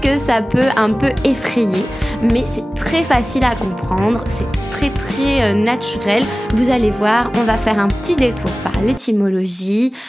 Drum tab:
CC |----------------|----------------|x---------------|----------------|
HH |x-x-x-x-x-x-x-x-|x-x-x-x---------|--xxx-x-x-x-x-x-|x-xxx-x-x-x-x-x-|
SD |----o-------o---|----o---oo------|----o-------o---|----o-------o---|
T1 |----------------|-----------o----|----------------|----------------|
T2 |----------------|------------o---|----------------|----------------|
FT |----------------|--------------oo|----------------|----------------|
BD |o-------o-----o-|o-----o-o-------|o-oo----------o-|--------o-o---o-|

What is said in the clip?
que ça peut un peu effrayer, mais c'est très facile à comprendre. C'est très très euh, naturel. Vous allez voir, on va faire un petit détour par l'étymologie,